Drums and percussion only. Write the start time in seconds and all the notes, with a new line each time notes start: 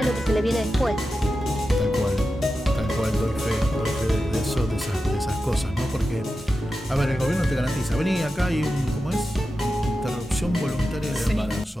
0.02 cross-stick, closed hi-hat, high conga, low conga
0.15 closed hi-hat
0.26 kick, closed hi-hat
0.51 closed hi-hat, low conga
0.63 closed hi-hat, high conga
0.74 kick, closed hi-hat
0.98 cross-stick, closed hi-hat
1.11 closed hi-hat
1.22 kick, closed hi-hat, high conga
1.46 closed hi-hat, low conga
1.59 closed hi-hat, high conga
1.70 kick, closed hi-hat
1.94 cross-stick, closed hi-hat, high conga, low conga
2.07 closed hi-hat
2.18 kick, closed hi-hat
2.42 closed hi-hat, low conga
2.55 closed hi-hat, high conga
2.66 kick, closed hi-hat
2.90 cross-stick, closed hi-hat
3.03 closed hi-hat
3.14 kick, closed hi-hat, high conga
3.37 closed hi-hat, low conga
3.50 cross-stick, closed hi-hat, high conga
3.62 kick, closed hi-hat
3.85 cross-stick, closed hi-hat, low conga
3.98 closed hi-hat, high conga
4.09 kick, closed hi-hat, high conga
4.22 high conga
4.33 closed hi-hat, low conga
4.45 closed hi-hat, low conga
4.57 kick, closed hi-hat
4.81 cross-stick, closed hi-hat
4.94 closed hi-hat, high conga
5.05 kick, closed hi-hat
5.29 closed hi-hat, low conga
5.42 closed hi-hat
5.53 kick, closed hi-hat
5.76 cross-stick, closed hi-hat, low conga
5.89 closed hi-hat, high conga
6.00 kick, closed hi-hat
6.24 closed hi-hat, low conga
6.37 closed hi-hat, high conga
6.48 kick, closed hi-hat
6.72 cross-stick, closed hi-hat
6.84 closed hi-hat, high conga
6.96 kick, closed hi-hat
7.20 closed hi-hat, low conga
7.32 closed hi-hat
7.43 kick, closed hi-hat
7.67 cross-stick, closed hi-hat, low conga
7.80 closed hi-hat, high conga
7.91 kick, closed hi-hat
8.15 closed hi-hat, low conga
8.28 closed hi-hat, high conga
8.39 kick, closed hi-hat
8.63 cross-stick, closed hi-hat
8.76 closed hi-hat, high conga
8.88 kick, closed hi-hat
9.11 closed hi-hat, low conga
9.25 closed hi-hat
9.36 kick, closed hi-hat
9.59 cross-stick, closed hi-hat, low conga
9.72 closed hi-hat, high conga
9.83 kick, closed hi-hat
10.07 closed hi-hat, low conga
10.20 closed hi-hat, high conga
10.31 kick, closed hi-hat
10.55 cross-stick, closed hi-hat
10.67 closed hi-hat, high conga
10.79 kick, cross-stick, closed hi-hat
11.03 closed hi-hat, high conga, low conga
11.16 cross-stick, closed hi-hat
11.26 kick, closed hi-hat, low conga
11.51 cross-stick, closed hi-hat, low conga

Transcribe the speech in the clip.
de lo que se le viene después. Tal cual, tal cual, doy fe, doy fe de, de eso, de esas, de esas cosas, ¿no? Porque, a ver, el gobierno te garantiza, vení acá hay un, ¿cómo es? Interrupción voluntaria del Sí. embarazo,